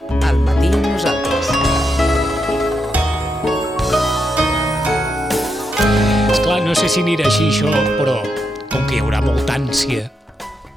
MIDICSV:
0, 0, Header, 1, 5, 480
1, 0, Start_track
1, 0, Key_signature, 4, "minor"
1, 0, Tempo, 476190
1, 96, Time_signature, 3, 2, 24, 8
1, 7296, Tempo, 490597
1, 9993, End_track
2, 0, Start_track
2, 0, Title_t, "Mandolin"
2, 0, Program_c, 0, 25
2, 845, Note_on_c, 0, 68, 71
2, 1060, Note_off_c, 0, 68, 0
2, 1067, Note_on_c, 0, 73, 89
2, 1294, Note_off_c, 0, 73, 0
2, 1319, Note_on_c, 0, 72, 80
2, 1455, Note_off_c, 0, 72, 0
2, 1490, Note_on_c, 0, 75, 63
2, 1535, Note_off_c, 0, 75, 0
2, 1545, Note_on_c, 0, 73, 95
2, 1976, Note_off_c, 0, 73, 0
2, 2005, Note_on_c, 0, 76, 65
2, 2075, Note_off_c, 0, 76, 0
2, 2101, Note_on_c, 0, 76, 56
2, 2156, Note_off_c, 0, 76, 0
2, 2168, Note_on_c, 0, 76, 59
2, 2237, Note_off_c, 0, 76, 0
2, 2254, Note_on_c, 0, 76, 43
2, 2301, Note_off_c, 0, 76, 0
2, 2313, Note_on_c, 0, 76, 47
2, 2371, Note_off_c, 0, 76, 0
2, 2383, Note_on_c, 0, 76, 46
2, 2438, Note_off_c, 0, 76, 0
2, 2450, Note_on_c, 0, 76, 53
2, 2520, Note_off_c, 0, 76, 0
2, 2536, Note_on_c, 0, 76, 46
2, 2606, Note_off_c, 0, 76, 0
2, 2622, Note_on_c, 0, 76, 52
2, 2690, Note_off_c, 0, 76, 0
2, 3001, Note_on_c, 0, 75, 71
2, 3488, Note_off_c, 0, 75, 0
2, 3497, Note_on_c, 0, 73, 65
2, 3955, Note_off_c, 0, 73, 0
2, 3959, Note_on_c, 0, 75, 77
2, 4403, Note_off_c, 0, 75, 0
2, 4415, Note_on_c, 0, 75, 85
2, 4902, Note_on_c, 0, 78, 78
2, 4910, Note_off_c, 0, 75, 0
2, 5344, Note_off_c, 0, 78, 0
2, 5814, Note_on_c, 0, 68, 91
2, 6327, Note_off_c, 0, 68, 0
2, 6342, Note_on_c, 0, 72, 81
2, 6784, Note_off_c, 0, 72, 0
2, 6816, Note_on_c, 0, 75, 97
2, 7264, Note_off_c, 0, 75, 0
2, 7302, Note_on_c, 0, 75, 93
2, 7712, Note_off_c, 0, 75, 0
2, 7716, Note_on_c, 0, 73, 61
2, 7776, Note_off_c, 0, 73, 0
2, 7802, Note_on_c, 0, 72, 68
2, 8281, Note_on_c, 0, 68, 55
2, 8283, Note_off_c, 0, 72, 0
2, 8614, Note_off_c, 0, 68, 0
2, 9993, End_track
3, 0, Start_track
3, 0, Title_t, "Nylon-string guitar"
3, 0, Program_c, 1, 24
3, 107, Note_on_c, 1, 49, 56
3, 562, Note_on_c, 1, 61, 54
3, 564, Note_off_c, 1, 49, 0
3, 570, Note_on_c, 1, 64, 47
3, 578, Note_on_c, 1, 68, 62
3, 944, Note_off_c, 1, 61, 0
3, 949, Note_off_c, 1, 64, 0
3, 954, Note_off_c, 1, 68, 0
3, 1056, Note_on_c, 1, 61, 42
3, 1061, Note_on_c, 1, 64, 45
3, 1068, Note_on_c, 1, 68, 51
3, 1430, Note_off_c, 1, 61, 0
3, 1432, Note_off_c, 1, 64, 0
3, 1438, Note_off_c, 1, 68, 0
3, 1504, Note_on_c, 1, 49, 54
3, 1973, Note_off_c, 1, 49, 0
3, 1998, Note_on_c, 1, 61, 52
3, 2002, Note_on_c, 1, 64, 43
3, 2008, Note_on_c, 1, 68, 53
3, 2387, Note_off_c, 1, 61, 0
3, 2388, Note_off_c, 1, 64, 0
3, 2393, Note_off_c, 1, 68, 0
3, 2500, Note_on_c, 1, 61, 41
3, 2504, Note_on_c, 1, 68, 51
3, 2507, Note_on_c, 1, 64, 35
3, 2886, Note_off_c, 1, 61, 0
3, 2886, Note_off_c, 1, 68, 0
3, 2889, Note_off_c, 1, 64, 0
3, 2972, Note_on_c, 1, 51, 50
3, 3445, Note_off_c, 1, 51, 0
3, 3461, Note_on_c, 1, 63, 47
3, 3462, Note_on_c, 1, 66, 39
3, 3466, Note_on_c, 1, 69, 49
3, 3850, Note_off_c, 1, 63, 0
3, 3850, Note_off_c, 1, 66, 0
3, 3853, Note_off_c, 1, 69, 0
3, 3929, Note_on_c, 1, 63, 48
3, 3938, Note_on_c, 1, 66, 36
3, 3940, Note_on_c, 1, 69, 46
3, 4318, Note_off_c, 1, 63, 0
3, 4323, Note_off_c, 1, 69, 0
3, 4324, Note_off_c, 1, 66, 0
3, 4427, Note_on_c, 1, 51, 58
3, 4887, Note_off_c, 1, 51, 0
3, 4895, Note_on_c, 1, 63, 50
3, 4901, Note_on_c, 1, 66, 42
3, 4913, Note_on_c, 1, 69, 56
3, 5278, Note_off_c, 1, 63, 0
3, 5282, Note_off_c, 1, 66, 0
3, 5289, Note_off_c, 1, 69, 0
3, 5367, Note_on_c, 1, 63, 42
3, 5367, Note_on_c, 1, 66, 43
3, 5370, Note_on_c, 1, 69, 46
3, 5751, Note_off_c, 1, 66, 0
3, 5751, Note_off_c, 1, 69, 0
3, 5752, Note_off_c, 1, 63, 0
3, 5835, Note_on_c, 1, 56, 65
3, 6308, Note_off_c, 1, 56, 0
3, 6324, Note_on_c, 1, 63, 53
3, 6331, Note_on_c, 1, 68, 45
3, 6339, Note_on_c, 1, 72, 62
3, 6712, Note_off_c, 1, 63, 0
3, 6714, Note_off_c, 1, 68, 0
3, 6721, Note_off_c, 1, 72, 0
3, 6820, Note_on_c, 1, 63, 43
3, 6824, Note_on_c, 1, 68, 44
3, 6833, Note_on_c, 1, 72, 52
3, 7204, Note_off_c, 1, 63, 0
3, 7207, Note_off_c, 1, 68, 0
3, 7212, Note_off_c, 1, 72, 0
3, 7304, Note_on_c, 1, 56, 63
3, 7762, Note_off_c, 1, 56, 0
3, 7775, Note_on_c, 1, 63, 52
3, 7787, Note_on_c, 1, 68, 48
3, 7792, Note_on_c, 1, 72, 53
3, 8159, Note_off_c, 1, 63, 0
3, 8167, Note_off_c, 1, 68, 0
3, 8168, Note_off_c, 1, 72, 0
3, 8272, Note_on_c, 1, 63, 39
3, 8273, Note_on_c, 1, 68, 36
3, 8286, Note_on_c, 1, 72, 42
3, 8651, Note_off_c, 1, 68, 0
3, 8652, Note_off_c, 1, 63, 0
3, 8660, Note_off_c, 1, 72, 0
3, 8749, Note_on_c, 1, 49, 62
3, 9210, Note_off_c, 1, 49, 0
3, 9228, Note_on_c, 1, 61, 52
3, 9229, Note_on_c, 1, 63, 41
3, 9231, Note_on_c, 1, 68, 56
3, 9608, Note_off_c, 1, 63, 0
3, 9609, Note_off_c, 1, 61, 0
3, 9609, Note_off_c, 1, 68, 0
3, 9689, Note_on_c, 1, 61, 48
3, 9691, Note_on_c, 1, 68, 48
3, 9696, Note_on_c, 1, 63, 37
3, 9993, Note_off_c, 1, 61, 0
3, 9993, Note_off_c, 1, 63, 0
3, 9993, Note_off_c, 1, 68, 0
3, 9993, End_track
4, 0, Start_track
4, 0, Title_t, "Mandolin"
4, 0, Program_c, 2, 25
4, 2966, Note_on_c, 2, 66, 91
4, 4380, Note_off_c, 2, 66, 0
4, 4403, Note_on_c, 2, 63, 76
4, 4886, Note_on_c, 2, 61, 68
4, 4903, Note_off_c, 2, 63, 0
4, 5768, Note_off_c, 2, 61, 0
4, 5772, Note_on_c, 2, 59, 54
4, 5824, Note_off_c, 2, 59, 0
4, 5828, Note_on_c, 2, 60, 69
4, 7757, Note_off_c, 2, 60, 0
4, 7768, Note_on_c, 2, 60, 54
4, 8474, Note_off_c, 2, 60, 0
4, 8735, Note_on_c, 2, 61, 65
4, 9993, Note_off_c, 2, 61, 0
4, 9993, End_track
5, 0, Start_track
5, 0, Title_t, "Upright bass"
5, 0, Program_c, 3, 32
5, 93, Note_on_c, 3, 37, 82
5, 711, Note_off_c, 3, 37, 0
5, 1518, Note_on_c, 3, 37, 83
5, 2145, Note_off_c, 3, 37, 0
5, 2967, Note_on_c, 3, 39, 83
5, 3602, Note_off_c, 3, 39, 0
5, 4423, Note_on_c, 3, 39, 89
5, 5042, Note_off_c, 3, 39, 0
5, 5851, Note_on_c, 3, 32, 92
5, 6475, Note_off_c, 3, 32, 0
5, 7297, Note_on_c, 3, 32, 97
5, 7919, Note_off_c, 3, 32, 0
5, 8739, Note_on_c, 3, 37, 85
5, 9363, Note_off_c, 3, 37, 0
5, 9993, End_track
0, 0, End_of_file